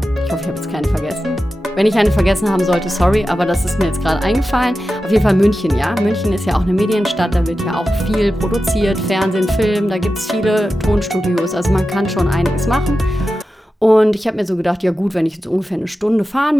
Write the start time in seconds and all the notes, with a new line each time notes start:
Already playing: C#2 E3 C#4 G#4
0.02 G#4, kick, closed hi-hat, shaker
0.16 C#5
0.30 E5, shaker
0.43 C#5, closed hi-hat, shaker
0.57 E4, closed hi-hat, shaker
0.84 G#1 G#4, kick, shaker
0.97 C#5, closed hi-hat, shaker
1.11 E5, closed hi-hat, shaker
1.25 C#5
1.38 E4, kick, shaker
1.51 closed hi-hat, shaker
1.65 G#4, snare, closed hi-hat, shaker
1.79 C#5
1.92 E5, shaker
2.05 C#2 C#5, closed hi-hat, shaker
2.19 F#1 F#3 F#4 A4, kick, closed hi-hat, shaker
2.46 A4, shaker
2.59 C#5, closed hi-hat, shaker
2.73 F#5, snare, closed hi-hat, shaker
2.86 C#5, snare
2.89 snare
2.91 snare
2.93 snare
2.95 snare
2.98 C#2 F#4, kick, snare, shaker
3.13 closed hi-hat, shaker
3.27 A4, closed hi-hat, shaker
3.41 C#5
3.54 F#1 F#5, kick, shaker
3.68 C#5, closed hi-hat, shaker
3.81 F#4, snare, closed hi-hat, shaker
4.08 A4, shaker
4.21 C#5, closed hi-hat, shaker
4.35 F#5, kick, closed hi-hat, shaker
4.48 C#5
4.62 F#4, snare, shaker
4.75 closed hi-hat, shaker
4.89 A4, snare, closed hi-hat, shaker
5.03 C#5
5.16 C#2 F#5, kick, shaker
5.29 C#5, closed hi-hat, shaker
5.43 F#4, kick, closed hi-hat, shaker
5.70 F#2 A4, kick, shaker
5.83 C#5, closed hi-hat, shaker
5.97 F#5, snare, closed hi-hat, shaker
6.10 C#5
6.24 F#4, kick, shaker
6.38 closed hi-hat
6.51 E1 E3 B3 E4 F#4, kick, closed hi-hat, shaker
6.78 F#4, low conga, shaker
6.92 B4, closed hi-hat, shaker
7.05 E5, snare, closed hi-hat, shaker
7.19 B4, low conga
7.32 B1 E4, kick, shaker
7.46 closed hi-hat, shaker
7.59 F#4, closed hi-hat, low conga, shaker
7.73 B4
7.86 E1 E5, kick, shaker
8.00 B4, closed hi-hat, low conga, shaker
8.13 E4, snare, closed hi-hat
8.40 F#4, low conga, shaker
8.54 B4, closed hi-hat, shaker
8.67 E5, kick, closed hi-hat, shaker
8.81 B4, low conga
8.86 low conga
8.90 low conga
8.94 E4, low conga, shaker
8.99 low conga
9.04 low conga
9.08 closed hi-hat, shaker
9.22 F#4, snare, closed hi-hat, low conga, shaker
9.35 B4
9.42 shaker
9.49 B1 E5, kick
9.62 B4, closed hi-hat, low conga, shaker
9.75 E4, closed hi-hat, shaker
10.03 F#4, kick, low conga, shaker
10.16 B4, closed hi-hat, shaker
10.30 E5, snare, closed hi-hat, shaker
10.43 B4, low conga
10.57 E4, shaker
10.70 E1, closed hi-hat, shaker
10.84 F#1 C#3 A3 F#4 A4, kick, closed hi-hat, low conga, shaker
10.97 C#5
11.11 F#5, shaker
11.24 C#5, closed hi-hat, low conga, shaker
11.38 F#4, snare, closed hi-hat, shaker
11.64 C#2 A4, kick, low conga, shaker
11.78 C#5, closed hi-hat, shaker
11.91 F#5, closed hi-hat, shaker
12.05 C#5, low conga
12.19 F#1 F#4, kick, shaker
12.32 closed hi-hat, shaker
12.46 A4, snare, closed hi-hat, low conga, shaker
12.59 C#5
12.73 F#5, shaker
12.86 C#5, closed hi-hat, low conga, shaker
13.00 F#4, kick, closed hi-hat, shaker
13.20 low conga
13.27 A4, shaker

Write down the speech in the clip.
Ich hoffe, ich habe jetzt keine vergessen. Wenn ich eine vergessen haben sollte, sorry, aber das ist mir jetzt gerade eingefallen. Auf jeden Fall München, ja. München ist ja auch eine Medienstadt, da wird ja auch viel produziert, Fernsehen, Film, da gibt es viele Tonstudios. Also man kann schon einiges machen. Und ich habe mir so gedacht, ja gut, wenn ich jetzt ungefähr eine Stunde fahren